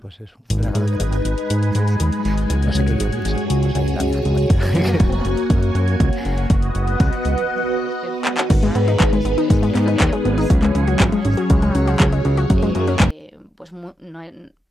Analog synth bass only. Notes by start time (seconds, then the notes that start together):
0.50 G#1
0.75 G#2
1.00 G#1
1.25 G#1
1.50 G#2
1.75 G#2
2.00 D#2
2.25 G#1
2.50 C#2
2.75 C#2
3.00 G#1
3.25 G#1
3.50 C#2
3.75 C#2
4.00 C#2
4.25 C#2
4.50 F#1
4.75 F#2
5.00 F#1
5.25 F#1
5.50 F#2
5.75 F#2
6.00 C#2
6.25 F#1
6.50 F#1
6.75 F#1
7.00 C#2
7.25 C#2
8.50 G#1
8.75 G#2
9.00 G#1
9.25 G#1
9.50 G#2
9.75 G#2
10.00 D#2
10.25 G#1
10.50 C#2
10.75 C#2
11.00 G#1
11.25 G#1
11.50 C#2
11.75 C#2
12.00 C#2
12.25 C#2
12.50 F#1
12.75 F#2
13.00 F#1